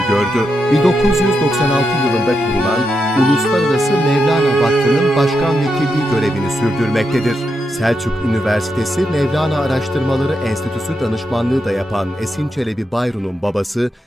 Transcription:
Already playing: cello B2, viola B4, violin G#5 B5
0.22 violin D6
0.45 viola G#4, violin G#5
0.49 violin C#5
0.74 violin F5
1.01 violin G#5
1.26 violin B5
1.51 viola F#4, violin G#5
1.79 violin F5
2.06 viola F4, violin C#5
2.32 violin F5
2.59 cello A2, viola F#4, violin C#5 A5
2.89 viola E4, violin F#5
3.17 viola F#4, violin A5
3.45 viola A4, violin C#6
3.74 cello C#3, viola G#4, violin F#5 G#5
4.05 violin A5
4.36 violin F#5 C#6
4.67 violin F#6
4.99 violin E5 C#6
5.33 violin A5
5.67 viola F#4, violin F#5
6.01 violin A5
6.36 viola F4, violin G#5 B5
6.74 violin C#6
7.11 violin F6
7.48 violin G#6
7.86 cello F#2, viola F#4, violin A4 C#5

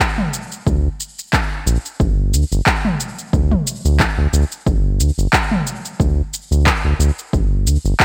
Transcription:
0.00 kick, shaker
0.18 mid tom
0.33 shaker
0.52 shaker
0.67 analog synth bass D2, kick, shaker
1.00 shaker
1.19 shaker
1.33 kick, clap, shaker
1.66 analog synth bass A#1, shaker
1.85 shaker
2.00 analog synth bass G1, kick, shaker
2.33 analog synth bass D2, shaker
2.52 analog synth bass G1, shaker
2.66 kick, clap, shaker
2.85 mid tom
3.00 shaker
3.19 shaker
3.33 analog synth bass D2, kick, shaker
3.51 mid tom
3.67 shaker
3.85 analog synth bass D2, shaker
4.00 kick, clap, shaker
4.18 analog synth bass D2
4.33 analog synth bass D2, shaker
4.52 shaker
4.66 analog synth bass G1, kick, shaker
5.00 analog synth bass D2, shaker
5.18 analog synth bass G1, shaker
5.33 kick, clap, shaker
5.51 mid tom
5.67 shaker
5.85 shaker
6.00 analog synth bass D2, kick, shaker
6.34 shaker
6.51 analog synth bass D2, shaker
6.66 kick, clap, shaker
6.85 analog synth bass D2
6.99 analog synth bass D2, shaker
7.19 shaker
7.33 analog synth bass G1, kick, shaker
7.66 analog synth bass D2, shaker
7.85 analog synth bass G1, shaker
8.00 kick, clap, shaker

